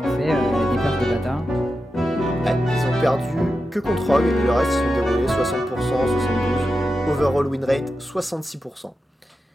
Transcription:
<<
  \new Staff \with { instrumentName = "Bandoneon" } { \time 4/4 \key b \minor \tempo 4 = 126 <fis' cis''>8 <g' b'>8 <fis' cis''>8 <e'' g''>8 <d'' fis''>8 r4. | <b' e''>8 <b' d''>8 <b' e''>8 <fis'' a''>8 <e'' g''>8 r4. | <fis' ais'>8 <fis' ais'>4 <ais' cis''>4 <d'' fis''>8 <cis'' e''>8 <d'' fis''>8 | <fis' b'>2. r4 |
r1 | }
  \new Staff \with { instrumentName = "Violin" } { \time 4/4 \key b \minor cis'8 b8 cis'8 g'8 fis'8 r4. | e'8 d'8 e'8 a'8 g'8 r4. | ais8 ais4 cis'4 fis'8 e'8 fis'8 | b2. r4 |
r1 | }
  \new Staff \with { instrumentName = "Bandoneon" } { \time 4/4 \key b \minor <b cis' d'>8 <b cis'>2~ <b cis'>8 <b cis' d'>8 r8 | <g e' fis'>8 <g e' fis'>2~ <g e' fis'>8 <g e' fis'>8 r8 | <ais cis' fis'>8 <ais cis' fis'>2~ <ais cis' fis'>8 <ais cis' fis'>8 r8 | <b d' fis'>8 <b d' fis'>2~ <b d' fis'>8 <ais e' fis'>8 r8 |
<b d' fis'>8 r2. r8 | }
  \new Staff \with { instrumentName = "Upright piano" } { \clef bass \time 4/4 \key b \minor <b,, b, d b cis' fis'>8 <fis,, fis, d b cis' fis'>2~ <fis,, fis, d b cis' fis'>8 <b,, b, d b cis' fis'>8 r8 | <e, e g b fis'>8 <b,, b, e g b fis'>2~ <b,, b, e g b fis'>8 <e, e g b fis'>8 r8 | <fis, cis fis ais fis'>8 <cis, cis fis ais fis'>2~ <cis, cis fis ais fis'>8 <fis, cis fis ais fis'>8 r8 | <b,, b, d fis b fis'>8 <fis,, fis, d fis b fis'>2~ <fis,, fis, d fis b fis'>8 <fis, cis fis ais e'>8 r8 |
<b,, b d' fis'>8 r2. r8 | }
  \new Staff \with { instrumentName = "Double bass" } { \clef bass \time 4/4 \key b \minor b,,8 fis,,2~ fis,,8 b,,8 r8 | e,8 b,,2~ b,,8 e,8 r8 | fis,,8 cis,2~ cis,8 fis,,8 r8 | b,,8 fis,,2~ fis,,8 fis,,8 r8 |
b,,8 r2. r8 | }
>>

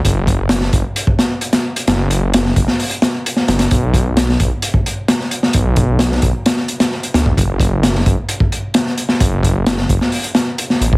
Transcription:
<<
  \new Staff \with { instrumentName = "Detuned saw bass" } { \clef bass \time 4/4 \key fis \phrygian \tempo 4 = 131 fis,,4. fis,,8 r2 | fis,,4. fis,,8 r4. fis,,8 | b,,4. b,,8 r2 | b,,4. b,,8 r4. d,8 |
fis,,4. fis,,8 r2 | fis,,4. fis,,8 r4. a,,8 | }
  \new DrumStaff \with { instrumentName = "Drums" } \drummode { \time 4/4 <hh bd>8 <hh bd>8 <hh sn>16 sn16 <hh bd>8 hh16 bd16 <hh sn>8 hh16 <hh sn>8 hh16 | <hh sn>8 hh8 <hh sn>16 sn16 <hh bd>16 sn16 hho16 hh16 <hh sn>8 hh16 sn16 <hh sn>16 <hh sn>16 | <hh bd>8 <hh bd>8 <hh sn>16 sn16 <hh bd>8 hh16 bd16 hh8 <hh sn>16 sn16 hh16 sn16 | <hh bd>8 <hh bd>8 <hh sn>16 sn16 <hh bd>8 <hh sn>16 sn16 hh16 <hh sn>16 sn16 hh16 <hh sn>16 bd16 |
<hh bd>8 <hh bd>8 <hh sn>16 sn16 <hh bd>8 hh16 bd16 hh8 <hh sn>16 sn16 hh16 sn16 | <hh bd>8 <hh bd>8 <hh sn>16 sn16 <hh bd>16 sn16 hho16 hh16 <hh sn>8 hh16 sn16 hh16 bd16 | }
>>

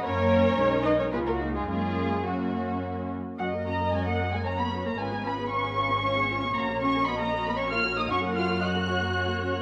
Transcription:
<<
  \new Staff \with { instrumentName = "Violin section" } { \time 3/4 \key fis \major \tempo 4 = 114 ais'4. b'16 ais'16 gis'16 fis'8 eis'16 | eis'4 cis'4. r8 | fis''8 ais''8 gis''16 fis''8 gis''16 ais''16 b''8 ais''16 | gis''8 b''8 cis'''2 |
ais''8 cis'''8 b''16 ais''8 b''16 cis'''16 eis'''8 dis'''16 | cis'''8 eis'''8 fis'''2 | }
  \new Staff \with { instrumentName = "Violin section" } { \time 3/4 \key fis \major cis''4. dis''16 cis''16 b'16 ais'8 gis'16 | gis'4 fis'4. r8 | dis''2 cis''4 | b'2 cis''4 |
cis''4 dis''4 cis''4 | fis''4 dis''8 cis''8 cis''4 | }
  \new Staff \with { instrumentName = "Viola section" } { \time 3/4 \key fis \major << { cis'4 dis'4 eis'8 dis'8 | cis'4 cis'4. r8 | fis'16 ais'16 fis'16 ais'16 fis'16 ais'16 fis'16 ais'16 fis'16 ais'16 fis'16 ais'16 | eis'16 gis'16 eis'16 gis'16 eis'16 gis'16 eis'16 gis'16 eis'16 gis'16 eis'16 gis'16 |
fis'16 ais'16 fis'16 ais'16 fis'16 ais'16 fis'16 ais'16 fis'16 ais'16 fis'16 ais'16 | fis'16 ais'16 fis'16 ais'16 fis'16 ais'16 fis'16 ais'16 fis'16 ais'16 fis'16 ais'16 | } \\ { ais4 gis4 gis4 | ais4 ais4. r8 | cis'16 ais16 cis'16 ais16 cis'16 ais16 cis'16 ais16 cis'16 ais16 cis'16 ais16 | cis'16 b16 cis'16 b16 cis'16 b16 cis'16 b16 cis'16 b16 cis'16 b16 |
cis'16 ais16 cis'16 ais16 cis'16 ais16 cis'16 ais16 cis'16 ais16 cis'16 ais16 | cis'16 ais16 cis'16 ais16 cis'16 ais16 cis'16 ais16 cis'16 ais16 cis'16 ais16 | } >> }
  \new Staff \with { instrumentName = "Cello section" } { \time 3/4 \key fis \major cis'4. dis'16 cis'16 b16 ais8 gis16 | gis4 fis4. r8 | fis8 ais8 gis16 fis8 gis16 ais16 b8 ais16 | gis8 b8 cis'2 |
ais8 cis'8 b16 ais8 b16 cis'16 eis'8 dis'16 | cis'8 eis'8 fis'2 | }
  \new Staff \with { instrumentName = "Double bass section" } { \clef bass \time 3/4 \key fis \major fis,4 b,,4 cis,4 | fis,2~ fis,8 r8 | fis,2. | gis,,2. |
ais,,2. | fis,2. | }
>>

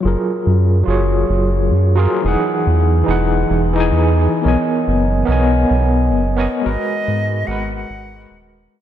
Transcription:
<<
  \new Staff \with { instrumentName = "Flute" } { \time 4/4 \key fis \major \tempo 4 = 109 r1 | r1 | r1 | dis''4. fis''8 fis''4. r8 | }
  \new Staff \with { instrumentName = "Tine electric piano" } { \time 4/4 \key fis \major <fis eis' gis' ais'>4. <fis eis' gis' cis''>2 <fis eis' gis' ais'>8 | <e dis' gis' fis''>4. <e dis' gis' fis''>4~ <e dis' gis' fis''>16 <e dis' gis' gis''>4~ <e dis' gis' gis''>16 | <b ais' cis'' dis'' gis''>4. <b ais' cis'' dis'' gis''>2 <b ais' cis'' dis'' gis''>8 | <gis fis' ais' b'>4. <gis fis' ais' b'>4~ <gis fis' ais' b'>16 <gis fis' ais' b'>4~ <gis fis' ais' b'>16 | }
  \new Staff \with { instrumentName = "Analog synth bass" } { \clef bass \time 4/4 \key fis \major fis,,16 r8 fis,8. fis,,8. fis,,8. fis,8. r16 | e,,16 r8 e,8. e,,8. e,,8. e,8. r16 | b,,16 r8 fis,,8. b,,8. b,,8. fis,,8. r16 | gis,,16 r8 gis,8. gis,,8. gis,,8. dis,,8. r16 | }
>>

